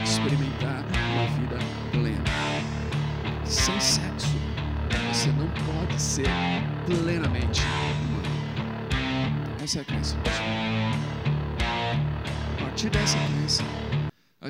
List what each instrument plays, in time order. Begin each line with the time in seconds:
Already playing: picked electric bass A1, distorted electric guitar A2
0.28 picked electric bass D1, distorted electric guitar D2, china
0.61 picked electric bass D1, distorted electric guitar D2
0.94 picked electric bass A#1, distorted electric guitar A#2, kick, china
1.27 picked electric bass D1, distorted electric guitar D2
1.60 picked electric bass D1, distorted electric guitar D2, china
1.94 picked electric bass D1, distorted electric guitar D2
2.26 picked electric bass D1, distorted electric guitar D2, kick, china, crash
2.60 picked electric bass D1, distorted electric guitar D2
2.92 picked electric bass D1, distorted electric guitar D2, china
3.25 picked electric bass D1, distorted electric guitar D2
3.59 picked electric bass C2, distorted electric guitar C3, kick, china
3.92 picked electric bass D1, distorted electric guitar D2
4.25 picked electric bass D1, distorted electric guitar D2, china
4.58 picked electric bass D1, distorted electric guitar D2
4.91 picked electric bass A#1, distorted electric guitar A#2, kick, snare, china
5.25 picked electric bass D1, distorted electric guitar D2
5.56 picked electric bass D1, distorted electric guitar D2, china
5.90 picked electric bass D1, distorted electric guitar D2
6.24 picked electric bass F1, distorted electric guitar F2, kick, china
6.57 picked electric bass D1, distorted electric guitar D2
6.90 picked electric bass D1, distorted electric guitar D2, snare
7.09 high tom
7.24 picked electric bass D1, distorted electric guitar D2, mid tom
7.42 floor tom
7.57 picked electric bass D1, distorted electric guitar D2, kick, crash, china, splash
7.90 picked electric bass D1, distorted electric guitar D2
8.24 picked electric bass D1, distorted electric guitar D2, china
8.57 picked electric bass D1, distorted electric guitar D2
8.91 picked electric bass C2, distorted electric guitar C3, kick, china
9.24 picked electric bass D1, distorted electric guitar D2
9.59 china
9.89 picked electric bass D1, distorted electric guitar D2
9.94 distorted electric guitar D2
10.25 picked electric bass A1, distorted electric guitar A2, kick, snare, china
10.91 picked electric bass D1, distorted electric guitar D2, china
11.25 picked electric bass D1, distorted electric guitar D2
11.60 picked electric bass A#1, distorted electric guitar A#2, kick, china
11.93 picked electric bass D1, distorted electric guitar D2
12.25 picked electric bass D1, distorted electric guitar D2, china
12.59 picked electric bass D1, distorted electric guitar D2
12.93 picked electric bass D1, distorted electric guitar D2, kick, china, crash
13.26 picked electric bass D1, distorted electric guitar D2
13.59 picked electric bass D1, distorted electric guitar D2, china
13.92 picked electric bass D1, distorted electric guitar D2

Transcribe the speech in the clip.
experimentar uma vida plena. Que sem sexo você não pode ser plenamente humano. Essa é a crença do nosso mundo. A partir dessa crença, a